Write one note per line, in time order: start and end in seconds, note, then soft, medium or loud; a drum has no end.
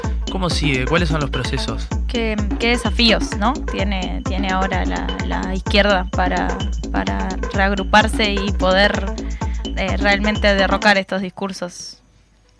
0.04 0.07 A3 medium
0.04 kick loud
0.04 cabasa medium
0.27 0.44 A1 loud
0.27 closed hi-hat loud
0.27 claves medium
0.51 0.53 C4 medium
0.51 kick loud
0.51 cabasa medium
0.64 percussion blips loud
0.74 0.91 A1 loud
0.74 closed hi-hat loud
0.87 cross-stick medium
0.87 cabasa soft
0.98 kick loud
0.98 cabasa medium
1.10 percussion blips medium
1.10 cabasa soft
1.21 1.38 A1 medium
1.21 closed hi-hat loud
1.34 cross-stick medium
1.34 claves medium
1.44 1.50 A3 medium
1.44 finger snap loud
1.44 kick loud
1.44 cabasa medium
1.57 1.62 A3 loud
1.57 cabasa soft
1.68 1.84 A1 loud
1.68 closed hi-hat loud
1.81 cabasa soft
1.91 1.95 A3 medium
1.91 kick loud
1.91 cabasa medium
2.15 2.31 A1 medium
2.15 closed hi-hat loud
2.15 claves medium
2.38 2.40 C4 medium
2.38 kick loud
2.38 cabasa medium
2.51 percussion blips medium
2.62 2.78 A1 loud
2.62 closed hi-hat medium
2.74 cross-stick medium
2.74 cabasa soft
2.85 kick loud
2.85 cabasa medium
2.85 claves medium
2.98 cabasa soft
3.08 3.25 G1 medium
3.08 3.12 E4 medium
3.08 closed hi-hat loud
3.21 percussion blips medium
3.32 3.35 A3 loud
3.32 finger snap loud
3.32 kick loud
3.32 cabasa medium
3.45 3.47 E3 medium
3.45 cabasa soft
3.55 3.72 A1 loud
3.55 closed hi-hat loud
3.68 cross-stick medium
3.68 cabasa soft
3.79 3.82 A3 medium
3.79 kick loud
3.79 cabasa medium
4.02 4.19 A1 loud
4.02 closed hi-hat medium
4.02 claves medium
4.26 4.28 C4 medium
4.26 kick loud
4.26 cabasa medium
4.38 percussion blips medium
4.49 4.66 A1 loud
4.49 closed hi-hat medium
4.62 cross-stick medium
4.62 cabasa soft
4.73 kick loud
4.73 cabasa medium
4.85 percussion blips medium
4.85 cabasa soft
4.96 5.13 A1 medium
4.96 closed hi-hat medium
5.09 cross-stick medium
5.09 claves medium
5.19 5.25 A3 medium
5.19 finger snap loud
5.19 kick loud
5.19 cabasa medium
5.32 5.37 A3 loud
5.32 cabasa soft
5.43 5.59 A1 loud
5.43 closed hi-hat medium
5.56 cabasa soft
5.66 5.70 A3 medium
5.66 kick loud
5.66 cabasa medium
5.90 6.06 A1 medium
5.90 closed hi-hat medium
5.90 claves medium
6.13 6.15 C4 medium
6.13 kick loud
6.13 cabasa medium
6.26 percussion blips medium
6.37 6.53 A1 loud
6.37 closed hi-hat medium
6.49 cross-stick medium
6.49 cabasa soft
6.60 kick loud
6.60 cabasa medium
6.60 claves medium
6.73 cabasa soft
6.83 7.00 A1 medium
6.83 closed hi-hat medium
6.96 percussion blips medium
7.07 7.12 A3 medium
7.07 finger snap loud
7.07 kick loud
7.07 cabasa medium
7.20 7.24 A3 loud
7.20 cabasa soft
7.30 7.47 A1 loud
7.30 closed hi-hat medium
7.43 cross-stick medium
7.43 cabasa soft
7.54 7.57 A3 medium
7.54 kick loud
7.54 cabasa medium
7.77 7.94 A1 medium
7.77 closed hi-hat medium
7.77 claves medium
8.01 8.03 C4 medium
8.01 kick loud
8.01 cabasa medium
8.13 percussion blips medium
8.24 8.41 A1 loud
8.24 closed hi-hat medium
8.37 cross-stick medium
8.37 cabasa soft
8.48 kick loud
8.48 cabasa medium
8.60 percussion blips medium
8.60 cabasa soft
8.71 8.88 A1 medium
8.71 closed hi-hat medium
8.84 cross-stick medium
8.84 claves medium
8.94 9.00 A3 medium
8.94 finger snap loud
8.94 kick loud
8.94 cabasa medium
9.07 9.12 A3 loud
9.07 cabasa soft
9.18 9.34 A1 loud
9.18 closed hi-hat medium
9.31 cabasa soft
9.41 9.45 A3 medium
9.41 kick loud
9.41 cabasa medium
9.54 cabasa soft
9.65 9.81 A1 loud
9.65 closed hi-hat medium
9.65 claves medium
9.78 cabasa soft
9.88 9.90 C4 medium
9.88 kick loud
9.88 cabasa medium
10.01 percussion blips loud
10.01 cabasa soft
10.12 10.28 A1 loud
10.12 closed hi-hat medium
10.24 cross-stick medium
10.24 cabasa soft
10.35 kick loud
10.35 cabasa medium
10.35 claves medium
10.48 cabasa soft
10.59 10.75 A1 loud
10.59 10.64 C4 medium
10.59 closed hi-hat medium
10.59 claves medium
10.71 10.76 A3 medium
10.71 percussion blips medium
10.71 cabasa soft
10.82 10.87 A3 medium
10.82 finger snap loud
10.82 cabasa medium
10.95 cabasa soft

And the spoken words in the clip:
¿cómo sigue? ¿Cuáles son los procesos? ¿Qué, desafíos ¿no? tiene, tiene ahora la, izquierda para, para reagruparse y poder eh, realmente derrocar estos discursos.